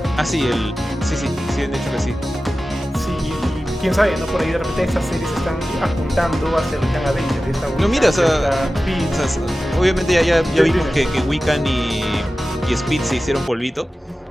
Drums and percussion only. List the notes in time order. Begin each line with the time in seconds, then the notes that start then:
0.05 kick, closed hi-hat, tambourine
0.16 closed hi-hat, tambourine
0.29 open hi-hat, tambourine
0.41 closed hi-hat, tambourine
0.53 kick, snare, clap, closed hi-hat, tambourine
0.65 closed hi-hat, tambourine
0.76 open hi-hat, tambourine
0.90 closed hi-hat, tambourine
1.01 kick, closed hi-hat, tambourine
1.13 closed hi-hat, high tom, tambourine
1.25 open hi-hat, high tom, tambourine
1.37 open hi-hat, tambourine
1.49 kick, snare, clap, tambourine
1.61 closed hi-hat, tambourine
1.74 open hi-hat, tambourine
1.86 closed hi-hat, tambourine
1.97 kick, closed hi-hat, tambourine
2.10 kick, closed hi-hat, tambourine
2.22 open hi-hat, tambourine
2.34 closed hi-hat, tambourine
2.46 kick, snare, clap, closed hi-hat, tambourine
2.58 closed hi-hat, tambourine
2.70 open hi-hat, tambourine
2.83 closed hi-hat, tambourine
2.95 kick, closed hi-hat, tambourine
3.07 closed hi-hat, high tom, tambourine
3.19 open hi-hat, high tom, tambourine
3.31 open hi-hat, tambourine
3.43 kick, snare, clap, tambourine
3.55 closed hi-hat, tambourine
3.67 clap, open hi-hat, tambourine
3.80 closed hi-hat, tambourine
3.92 kick, closed hi-hat, tambourine
4.04 closed hi-hat, tambourine
4.16 open hi-hat, tambourine
4.27 closed hi-hat, tambourine
4.40 kick, snare, clap, closed hi-hat, tambourine
4.52 closed hi-hat, tambourine
4.64 open hi-hat, tambourine
4.76 closed hi-hat, tambourine
4.88 kick, closed hi-hat, tambourine
5.01 closed hi-hat, high tom, tambourine
5.12 open hi-hat, high tom, tambourine
5.25 open hi-hat, tambourine
5.37 kick, snare, clap, tambourine
5.49 closed hi-hat, tambourine
5.61 open hi-hat, tambourine
5.73 closed hi-hat, tambourine
5.85 kick, closed hi-hat, tambourine
5.97 kick, closed hi-hat, tambourine
6.10 open hi-hat, tambourine
6.21 closed hi-hat, tambourine
6.33 kick, snare, clap, closed hi-hat, tambourine
6.45 closed hi-hat, tambourine
6.57 open hi-hat, tambourine
6.70 closed hi-hat, tambourine
6.82 kick, closed hi-hat, tambourine
6.94 closed hi-hat, high tom, tambourine
7.06 open hi-hat, high tom, tambourine
7.19 open hi-hat, tambourine
7.30 kick, snare, clap, closed hi-hat, tambourine
7.43 closed hi-hat, tambourine
7.55 clap, open hi-hat, tambourine
7.67 closed hi-hat, tambourine
7.79 kick, closed hi-hat, tambourine
7.91 closed hi-hat, tambourine
8.02 open hi-hat, tambourine
8.15 closed hi-hat, tambourine
8.27 kick, snare, clap, closed hi-hat, tambourine
8.39 closed hi-hat, tambourine
8.51 open hi-hat, tambourine
8.63 closed hi-hat, tambourine
8.75 kick, closed hi-hat, tambourine
8.88 closed hi-hat, high tom, tambourine
8.99 open hi-hat, high tom, tambourine
9.12 open hi-hat, tambourine
9.24 kick, snare, clap, tambourine
9.36 closed hi-hat, tambourine
9.47 open hi-hat, tambourine
9.60 closed hi-hat, tambourine
9.72 kick, closed hi-hat, tambourine
9.84 kick, closed hi-hat, tambourine
9.96 open hi-hat, tambourine
10.09 closed hi-hat, tambourine
10.21 kick, snare, clap, closed hi-hat, tambourine
10.33 closed hi-hat, tambourine
10.45 open hi-hat, tambourine
10.56 closed hi-hat, tambourine
10.69 kick, closed hi-hat, tambourine
10.81 closed hi-hat, high tom, tambourine
10.93 open hi-hat, high tom, tambourine
11.05 open hi-hat, tambourine
11.17 kick, snare, clap, closed hi-hat, tambourine
11.30 closed hi-hat, tambourine
11.41 clap, open hi-hat, tambourine
11.53 closed hi-hat, tambourine
11.66 kick, closed hi-hat, tambourine
11.78 closed hi-hat, tambourine
11.90 open hi-hat, tambourine
12.02 closed hi-hat, tambourine
12.14 kick, snare, clap, closed hi-hat, tambourine
12.26 closed hi-hat, tambourine
12.38 open hi-hat, tambourine
12.51 closed hi-hat, tambourine
12.63 kick, closed hi-hat, tambourine
12.75 closed hi-hat, high tom, tambourine
12.87 open hi-hat, high tom, tambourine
12.99 open hi-hat, tambourine
13.10 kick, snare, clap, tambourine
13.23 closed hi-hat, tambourine
13.34 open hi-hat, tambourine